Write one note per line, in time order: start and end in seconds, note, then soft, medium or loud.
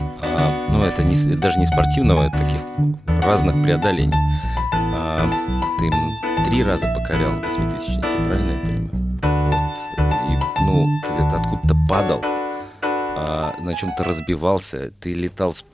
0.00 0.11 B3 medium
0.00 0.11 D4 medium
0.00 0.11 F#4 medium
0.23 0.32 B3 medium
0.23 0.32 D4 medium
0.23 0.32 F#4 loud
0.38 0.48 D3 medium
0.38 1.07 B3 loud
0.38 1.07 D4 medium
0.38 1.07 F#4 loud
0.68 0.78 D2 medium
0.81 1.44 D5 medium
0.98 1.08 D2 medium
1.13 1.34 D3 loud
1.42 1.70 F#5 loud
1.58 1.68 E2 medium
1.72 1.94 D2 loud
1.72 2.19 F#5 loud
2.03 2.24 D#2 loud
2.17 2.24 G#5 loud
2.33 2.54 D2 loud
2.33 2.76 B3 medium
2.33 2.76 D4 medium
2.33 2.76 F#4 medium
2.78 2.88 D3 loud
3.08 3.18 E2 loud
3.08 3.16 B3 medium
3.08 3.17 D4 medium
3.08 3.17 A4 medium
3.22 3.92 B3 medium
3.22 3.92 D4 medium
3.22 3.92 F#4 medium
3.22 3.84 F#5 loud
3.38 3.48 D2 medium
3.53 3.74 D3 loud
3.82 3.89 A5 loud
3.98 4.09 D2 loud
4.12 4.34 D2 loud
4.12 4.59 A5 loud
4.43 4.64 A#1 medium
4.57 4.85 B5 loud
4.72 4.94 A1 loud
4.72 4.99 B3 medium
4.72 4.99 E4 medium
4.72 4.99 A4 medium
4.72 4.99 B4 medium
4.72 5.30 A5 loud
5.18 5.28 A1 medium
5.18 5.78 B3 medium
5.18 5.78 E4 medium
5.18 5.78 A4 medium
5.18 5.78 B4 medium
5.32 5.63 A5 loud
5.48 5.58 B1 loud
5.62 5.91 B5 loud
5.78 5.88 A1 loud
5.92 6.14 A2 loud
5.92 6.36 A5 loud
6.23 6.74 B3 medium
6.23 6.75 E4 medium
6.23 6.75 A4 medium
6.23 6.75 B4 medium
6.37 6.53 A1 loud
6.37 6.79 A5 loud
6.53 6.74 B1 loud
6.82 7.04 A#1 loud
6.82 8.59 E5 loud
7.13 7.34 A1 loud
7.13 7.30 B3 medium
7.13 7.30 E4 medium
7.13 7.30 A4 medium
7.13 7.30 B4 medium
7.43 7.77 B3 medium
7.43 7.77 E4 medium
7.43 7.77 A4 medium
7.43 7.78 B4 medium
7.58 7.68 A1 loud
7.88 7.98 B1 loud
8.02 8.72 B3 medium
8.02 8.72 E4 medium
8.02 8.72 A4 medium
8.02 8.72 D5 loud
8.18 8.28 A1 loud
8.33 8.54 B1 loud
8.63 8.84 A1 medium
8.93 9.14 B1 medium
9.23 9.65 D2 loud
9.23 9.83 D4 loud
9.23 9.83 F#4 medium
9.23 9.83 A4 medium
9.23 9.83 B4 loud
9.52 10.09 A5 loud
9.98 10.08 D2 loud
9.98 10.58 D4 medium
9.98 10.58 F#4 medium
9.98 10.58 A4 medium
9.98 10.58 B4 medium
10.11 10.43 A5 loud
10.28 10.39 C#2 loud
10.41 10.46 B5 loud
10.56 10.69 D2 loud
10.56 13.68 A5 loud
10.73 10.94 D3 loud
11.03 11.54 D4 medium
11.03 11.55 F#4 medium
11.03 11.55 A4 medium
11.03 11.55 B4 medium
11.18 11.29 D2 medium
11.33 11.54 A1 loud
11.63 11.84 D#2 loud
11.92 12.10 D4 loud
11.92 12.10 F#4 medium
11.92 12.10 A4 medium
11.92 12.10 C#5 loud
12.23 12.57 D4 medium
12.23 12.57 F#4 medium
12.23 12.57 A4 medium
12.23 12.57 B4 loud
12.82 13.52 D4 medium
12.82 13.52 F#4 medium
12.82 13.52 A4 medium
12.82 13.52 B4 loud
13.43 13.71 A5 medium
13.73 13.87 G#5 medium
13.88 14.02 F#5 medium
14.03 14.27 E5 medium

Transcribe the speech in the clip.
а, ну, это, не, даже не спортивного, это таких разных преодолений. А, ты три раза покорял восьмитысячники, правильно я понимаю? Вот. И, ну, ты откуда-то падал, а, на чем-то разбивался, ты летал,